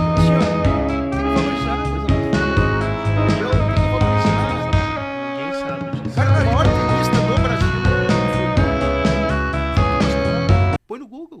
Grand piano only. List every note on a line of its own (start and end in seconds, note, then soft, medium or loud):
0.00 0.17 E3 medium
0.00 0.17 B3 medium
0.00 0.65 E4 medium
0.00 0.17 G#4 medium
0.00 0.18 D#5 medium
0.17 0.65 E3 medium
0.17 0.65 B3 medium
0.17 0.64 G#4 medium
0.17 0.65 D#5 medium
0.65 1.33 C#3 medium
0.65 1.14 C#4 medium
0.65 1.14 E4 medium
0.65 1.14 G#4 medium
0.65 1.14 E5 medium
1.24 1.93 C#4 medium
1.24 1.93 E4 medium
1.24 1.93 G#4 medium
1.24 1.94 E5 medium
2.08 2.57 C#4 medium
2.08 2.57 E4 medium
2.08 2.56 G#4 medium
2.08 2.56 D#5 medium
2.56 3.25 G#2 medium
2.56 3.06 C4 medium
2.56 3.06 D#4 medium
2.56 3.06 G#4 medium
2.56 3.06 D#5 medium
3.16 3.85 C4 medium
3.16 3.85 D#4 medium
3.16 3.85 G#4 medium
3.16 3.86 D#5 medium
4.00 4.59 C4 medium
4.00 4.59 D#4 medium
4.00 4.60 G#4 medium
4.00 4.60 F#5 medium
6.64 7.33 B2 medium
6.64 6.84 B3 medium
6.64 6.84 F#4 medium
6.64 6.85 A4 medium
6.64 6.85 D#5 medium
6.88 7.67 B3 medium
6.88 7.67 F#4 medium
6.88 7.67 A4 medium
6.88 7.67 D#5 medium
7.84 8.43 B3 medium
7.84 8.43 F#4 medium
7.84 8.44 A4 medium
7.84 7.91 C5 medium
7.91 8.47 C#5 medium
8.56 9.25 C#3 medium
8.56 8.76 B3 medium
8.56 8.76 E4 medium
8.56 8.76 G#4 medium
8.56 8.77 C#5 medium
8.80 9.59 B3 medium
8.80 9.59 E4 medium
8.80 9.59 G#4 medium
8.80 9.59 C#5 medium
9.76 10.35 B3 medium
9.76 10.35 E4 medium
9.76 10.36 G#4 medium
9.76 10.36 C#5 medium
10.48 10.68 A#3 medium
10.48 10.69 E4 medium
10.48 10.69 F#4 medium
10.48 10.69 C#5 medium
10.72 10.76 A#3 medium
10.72 10.76 E4 medium
10.72 10.76 F#4 medium